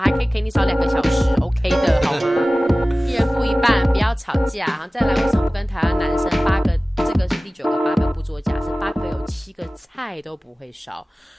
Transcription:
<<
  \new Staff \with { instrumentName = "Steel-string acoustic guitar" } { \time 4/4 \key bes \minor \tempo 4 = 91 r2 r8 <bes' des''>16 <a' c''>16 bes'16 <des' f'>8.~ | <des' f'>8. r2. r16 | r1 | r1 | }
  \new Staff \with { instrumentName = "Tonewheel organ" } { \time 4/4 \key bes \minor <c' des' bes'>16 r8 <c' des' bes'>8. <c' des' bes'>8 r8 <c' des' bes'>16 r8. <c' des' bes'>8 | <c' des' bes'>16 r8 <c' des' bes'>8. <c' des' bes'>8 r8 <c' des' bes'>16 r8. <c' des' bes'>8 | <ees' f' a'>16 r8 <ees' f' a'>8. <ees' f' a'>8 r8 <ees' f' a'>16 r8. <ees' f' a'>8 | <ees' f' a'>16 r8 <ees' f' a'>8. <ees' f' a'>8 r8 <ees' f' a'>16 r8. <ees' f' a'>8 | }
  \new Staff \with { instrumentName = "FM bass" } { \clef bass \time 4/4 \key bes \minor bes,,8. a,,8. bes,,8 bes,,8. c,16 r4 | bes,,8. a,,8. bes,,8 r4. ges,,8 | f,,8. f,,8. ges,,8 f,,8. ges,,16 r4 | f,,8. f,,8. ges,,8 r4. ges,,8 | }
  \new DrumStaff \with { instrumentName = "Drums" } \drummode { \time 4/4 bd8. bd16 r8 <hc sn>16 bd16 bd8 sn16 bd16 <hc ss sn>4 | bd8. bd16 r8. bd16 bd8 bd8 <ss sn>8. <hc sn>16 | bd8. bd16 r8 <hc sn>16 bd16 bd8 sn16 bd16 <hc ss sn>4 | bd8. bd16 r8. bd16 bd8 <bd sn>8 <ss sn>8. <hc sn>16 | }
>>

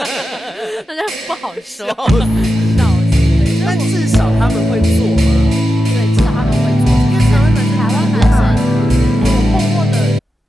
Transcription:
<<
  \new Staff \with { instrumentName = "Clean electric guitar" } { \clef bass \time 6/8 \key a \mixolydian \tempo 4. = 59 r2. | <a, e a cis' e'>2. | <a, e a cis' e'>2. | <a, d g b e'>2. |
<a, d g b e'>2. | }
  \new Staff \with { instrumentName = "Picked electric bass" } { \clef bass \time 6/8 \key a \mixolydian r2. | a,,8 r8 e,16 r16 cis,8 r4 | a,,8 r8 e,16 r16 cis,8 r4 | a,,8 r8 b,,16 r16 a,,8 r4 |
a,,8 r8 b,,16 r16 a,,8 r4 | }
  \new DrumStaff \with { instrumentName = "Drums" } \drummode { \time 6/8 hh4. hh4. | <hh bd>8 hh8 hh8 hh8 hh8 hh8 | <hh bd>8 hh8 hh8 hh8 hh8 hh8 | <hh bd>8 hh8 hh8 hh8 hh8 hh8 |
<hh bd>8 hh8 hh8 hh8 hh8 hh8 | }
>>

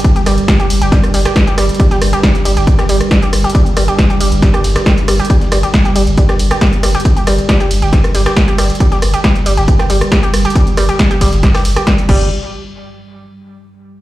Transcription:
<<
  \new Staff \with { instrumentName = "Synth arpeggio sound" } { \clef bass \time 4/4 \key c \minor \tempo 4 = 137 r16 g'16 g16 r16 g16 g'16 r16 g'16 g16 r16 g16 g'16 r16 g'16 g16 r16 | g16 g'16 r16 g'16 g16 r16 g16 g'16 r16 g'16 g16 r16 g16 g'16 r16 g'16 | g16 r16 g16 g'16 r16 g'16 g16 r16 g16 g'16 r16 g16 g16 r16 g16 g'16 | g16 r16 g16 g'16 r16 g'16 g16 r16 g16 g'16 r16 g'16 g16 r16 g16 g'16 |
r16 g'16 g16 r16 g16 g'16 r16 g'16 g16 r16 g16 g'16 r16 g'16 g16 r16 | g16 g'16 r16 g'16 g16 r16 g16 g'16 r16 g'16 g16 r16 g16 g'16 r16 g'16 | g16 r16 g16 g'16 r16 g'16 g16 r16 g16 g'16 r16 g'16 g16 r16 g8 | r1 | }
  \new Staff \with { instrumentName = "Ambient pad" } { \clef bass \time 4/4 \key c \minor <g, g>1~ | <g, g>1~ | <g, g>1~ | <g, g>1~ |
<g, g>1~ | <g, g>1~ | <g, g>1 | r1 | }
  \new Staff \with { instrumentName = "Sub bass" } { \clef bass \time 4/4 \key c \minor r16 g,,16 g,,16 r8 g,,16 g,,16 g,,16 r16 g,,16 g,,16 r8 g,,16 g,,16 r16 | r16 g,,16 g,,16 r8 g,,16 g,,16 g,,16 r16 g,,16 g,,16 r8 g,,16 g,,16 r16 | r16 g,,16 g,,16 r8 g,,16 g,,16 g,,16 r16 g,,16 g,,16 r8 g,,16 g,,16 r16 | r16 g,,16 g,,16 r8 g,,16 g,,16 g,,16 r16 g,,16 g,,16 r8 g,,16 g,,16 r16 |
r16 g,,16 g,,16 r8 g,,16 g,,16 g,,16 r16 g,,16 g,,16 r8 g,,16 g,,16 r16 | r16 g,,16 g,,16 r8 g,,16 g,,16 g,,16 r16 g,,16 g,,16 r8 g,,16 g,,16 r16 | r16 g,,16 g,,16 r8 g,,16 g,,16 g,,16 r16 g,,16 g,,16 r8 g,,16 g,,8 | r1 | }
  \new DrumStaff \with { instrumentName = "Drums" } \drummode { \time 4/4 <hh bd>16 hh16 <hh hho cymr ss>16 hh16 <hh bd sn>16 hh16 <hh hho cymr>16 hh16 <hh bd sn>16 <hh ss>16 <hho cymr>16 <hh ss sn>16 <hh bd sn>16 hh16 <hh hho cymr ss>16 hh32 hh32 | <hh bd>16 <hh sn>16 <hh hho cymr ss>16 hh16 <hh bd sn>16 <hh sn>16 <hh hho cymr>16 hh16 <hh bd>16 <hh ss sn>16 <hh hho cymr>16 <hh ss>16 <hh bd sn>16 hh16 <hh hho cymr ss>16 hh32 hh32 | <hh bd>16 hh16 <hh hho cymr ss>16 hh16 <hh bd sn>16 hh16 <hh hho cymr>16 hh16 <hh bd sn>16 <hh ss>16 <hho cymr>16 <hh ss sn>16 <hh bd sn>16 hh16 <hh hho cymr ss>16 hh32 hh32 | <hh bd>16 <hh sn>16 <hh hho cymr ss>16 hh16 <hh bd sn>16 <hh sn>16 <hh hho cymr>16 hh16 <hh bd>16 <hh ss sn>16 <hh hho cymr>16 <hh ss>16 <hh bd sn>16 hh16 <hh hho cymr ss>16 hh32 hh32 |
<hh bd>16 hh16 <hh hho cymr ss>16 hh16 <hh bd sn>16 hh16 <hh hho cymr>16 hh16 <hh bd sn>16 <hh ss>16 <hho cymr>16 <hh ss sn>16 <hh bd sn>16 hh16 <hh hho cymr ss>16 hh32 hh32 | <hh bd>16 <hh sn>16 <hh hho cymr ss>16 hh16 <hh bd sn>16 <hh sn>16 <hh hho cymr>16 hh16 <hh bd>16 <hh ss sn>16 <hh hho cymr>16 <hh ss>16 <hh bd sn>16 hh16 <hh hho cymr ss>16 hh32 hh32 | <hh bd>16 hh16 <hh hho cymr ss>16 hh16 <hh bd sn>16 hh16 <hh hho bd cymr sn>16 <hh sn>16 <hh bd sn>16 <hh hho ss sn>16 <hho cymr sn>16 <hh ss>16 <hh bd sn>16 hh16 <cymc bd>8 | r4 r4 r4 r4 | }
>>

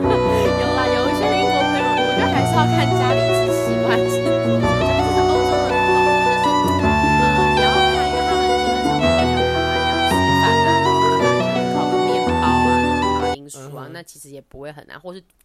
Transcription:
<<
  \new Staff \with { instrumentName = "Violin" } { \time 6/8 \key b \minor \tempo 4. = 54 b'8 d''4 fis''8 g''16 a''16 g''8 | fis''4 e''8 cis''4. | d''16 e''16 fis''4 a''4 b''8 | a''4 g''8 fis''4. |
e''16 fis''16 g''4 ais''4 b''8 | d''16 e''16 fis''4 a''4 b''16 fis''16 | }
  \new Staff \with { instrumentName = "Grand piano" } { \time 6/8 \key b \minor b,,16 fis,16 b16 d'16 b'16 d'16 d''16 b'16 d'16 b'16 b16 fis,16 | ais,,16 ais,16 e'16 fis'16 cis''16 fis'16 e'16 ais,16 fis'16 cis''16 e'16 ais,16 | b,,16 fis,16 d'16 fis'16 b'16 d''16 b'16 fis'16 d''16 b'16 d'16 fis,16 | d,16 d16 b16 fis'16 b'16 fis'16 fis''16 b'16 fis'16 b'16 b16 d16 |
e,16 b,16 b16 e'16 b'16 e'16 fis,16 cis16 ais16 e'16 fis'16 ais'16 | b,16 fis16 b16 d'16 fis'16 b'16 e,16 b,16 b16 d'16 g'16 b'16 | }
>>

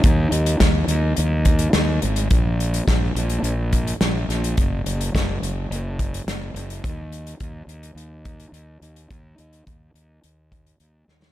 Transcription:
<<
  \new Staff \with { instrumentName = "Fingered electric bass" } { \clef bass \time 4/4 \key bes \mixolydian \tempo 4 = 106 ees,8 ees,8 ees,8 ees,8 ees,4 ees,8 aes,,8 | bes,,4 bes,,8 bes,,8 bes,,4 bes,,8 bes,,8 | ges,,8 ges,,8 ges,,8 ges,,8 ges,,4 ges,,8 ges,,8 | ees,4 ees,8 ees,8 ees,4 ees,8 ees,8 |
ees,8 ees,8 ees,8 ees,8 ees,4 ees,8 ees,8 | }
  \new DrumStaff \with { instrumentName = "Drums" } \drummode { \time 4/4 <hh bd>8 hh16 hh16 <hh bd sn>8 hh8 hh8 <hh bd>16 hh16 <hh sn>8 hh16 hh16 | <hh bd>8 hh16 hh16 <hh bd sn>8 hh16 hh16 hh8 <hh bd>16 hh16 <hh sn>8 <hh sn>16 hh16 | <hh bd>8 hh16 hh16 <hh bd sn>8 hh8 hh8 <hh bd>16 hh16 <hh sn>8 hh16 hh16 | <hh bd>8 hh16 hh16 <hh bd>8 hh16 hh16 hh8 <hh bd>16 hh16 hh8 hh16 hh16 |
<hh bd>8 hh16 hh16 <hh bd>8 hh8 hh8 <hh bd>16 hh16 hh8 sn16 sn16 | }
>>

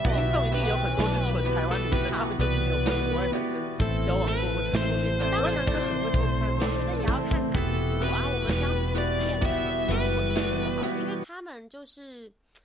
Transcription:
<<
  \new Staff \with { instrumentName = "Lead electric guitar" } { \time 4/4 \key e \minor \tempo 4 = 64 e''8 b'4~ b'16 a'16 b'8 b'4 r8 | a'8 b'8 c''8 c''2 r8 | a'8 b'4 d''8 e''8 b'4 r8 | }
  \new Staff \with { instrumentName = "Grand piano" } { \time 4/4 \key e \minor <b e' fis' g' b'>8 <b e' fis' g' b'>8 <b e' fis' g' d''>8 <b e' fis' g' b'>8 <b e' fis' g' b'>8 <b e' fis' g' d''>8 <b e' fis' g' b'>8 <b e' fis' g' d''>8 | <a c' e' a' c''>8 <a c' e' a' e''>8 <a c' e' a' c''>8 <a c' e' a' d''>8 <a c' e' a' d''>8 <a c' e' a' c''>8 <a c' e' a' d''>8 <a c' e' a' c''>8 | <b e' fis' g' b'>8 <b e' fis' g' b'>8 <b e' fis' g' b'>8 <b e' fis' g' b'>8 <b e' fis' g' b'>8 <b e' fis' g' b'>8 <b e' fis' g' d''>8 <b e' fis' g' b'>8 | }
  \new Staff \with { instrumentName = "Grand piano" } { \clef bass \time 4/4 \key e \minor b,4. r2 r8 | a,4. r2 r8 | e4. r2 r8 | }
  \new Staff \with { instrumentName = "Ambient pad" } { \time 4/4 \key e \minor << { fis''2 e'2~ | e'1 | <g fis''>1 | } \\ { <e b>1 | <a c' a'>1 | <b e'>1 | } >> }
  \new Staff \with { instrumentName = "Fingered electric bass" } { \clef bass \time 4/4 \key e \minor b,,4 b,,4. c,4 r8 | a,,4 a,,4. b,,4 r8 | e,,4 e,,4. fis,,4 r8 | }
  \new DrumStaff \with { instrumentName = "Drums" } \drummode { \time 4/4 <hho hhp bd>8 <hho hhp>8 <hho hhp sn>8 <hho hhp>16 sn16 <hho hhp bd>8 <hho hhp>8 <hho hhp sn>8 <hho hhp>8 | <hho hhp bd>8 <hho hhp>8 <hho hhp sn>8 <hho hhp>16 sn16 <hho hhp bd>8 <hho hhp bd>8 <hho hhp sn>8 <hho hhp bd>16 bd16 | <hho hhp bd>8 <hho hhp>8 <hho hhp sn>8 <hho hhp>16 sn16 <hho hhp bd>8 <hho hhp>8 <hho hhp sn>8 <hho hhp>8 | }
>>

